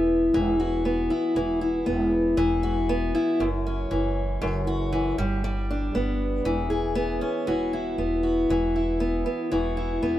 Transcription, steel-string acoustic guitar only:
0.00 0.34 E3 medium
0.00 0.84 B3 medium
0.00 1.10 E4 medium
0.34 1.36 E3 medium
0.60 2.63 F#4 medium
0.85 1.85 B3 medium
1.10 1.61 E4 medium
1.36 2.37 E3 medium
1.61 3.14 E4 medium
1.86 2.88 B3 medium
2.37 3.44 E3 medium
2.63 3.45 F#4 medium
2.89 3.45 B3 medium
3.15 3.45 E4 medium
3.40 4.40 F#2 medium
3.67 5.24 C#4 medium
3.91 4.91 E3 medium
4.41 5.23 F#2 medium
4.67 5.23 F#4 medium
4.93 5.18 E3 medium
5.18 5.43 G3 medium
5.44 6.45 G3 medium
5.71 6.51 D4 medium
5.95 6.95 B3 medium
6.45 7.47 E3 medium
6.70 7.48 G#4 medium
6.95 7.98 B3 medium
7.21 7.52 C#4 medium
7.47 8.50 E3 medium
7.47 8.23 F#4 medium
7.73 8.75 E4 medium
7.98 8.99 B3 medium
8.23 9.52 F#4 medium
8.50 9.51 E3 medium
8.76 9.77 E4 medium
9.00 9.25 B3 medium
9.26 10.01 B3 medium
9.52 10.18 E3 medium
9.52 10.18 F#4 medium
9.77 10.18 E4 medium
10.03 10.18 B3 medium

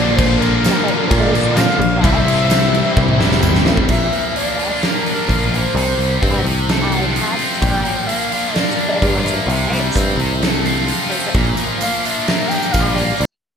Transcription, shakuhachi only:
0.00 0.18 D5 loud
0.16 0.40 C5 medium
0.39 1.10 A#4 loud
1.08 1.58 D5 loud
1.57 2.03 F5 loud
2.04 3.62 E5 loud
3.90 4.38 E5 loud
4.37 4.87 D5 medium
4.86 5.58 A#4 medium
5.56 6.47 C5 medium
7.60 8.08 G5 loud
8.07 8.58 F5 medium
8.56 9.26 D5 loud
9.24 10.18 E5 medium
11.81 12.07 F5 loud
12.05 12.50 E5 loud
12.49 12.74 G5 loud
12.72 12.97 F5 loud
12.95 13.19 D5 medium
13.19 13.25 D5 loud

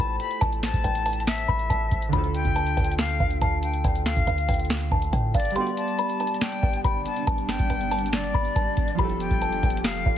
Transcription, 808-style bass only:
0.00 0.19 A1 loud
0.42 0.72 A1 loud
0.74 0.84 A1 loud
0.84 1.46 A1 loud
1.49 1.69 A1 loud
1.70 1.91 A1 loud
1.91 2.12 A1 loud
2.13 2.44 D2 loud
2.45 2.76 D2 loud
2.77 3.18 D2 loud
3.20 3.41 D2 loud
3.41 3.83 D2 loud
3.84 4.15 D2 loud
4.17 4.27 D2 loud
4.27 4.48 D2 loud
4.49 4.90 D2 loud
4.91 5.12 D2 loud
5.13 5.33 A2 loud
5.34 5.56 G1 loud
6.63 6.83 G1 loud
6.84 7.05 G1 loud
7.27 7.58 G1 loud
7.59 7.70 G1 loud
7.70 8.32 G1 loud
8.34 8.55 G1 loud
8.56 8.76 G1 loud
8.77 8.98 G1 loud
8.99 9.29 F1 loud
9.31 9.62 F1 loud
9.63 10.04 F1 loud
10.06 10.17 F1 loud

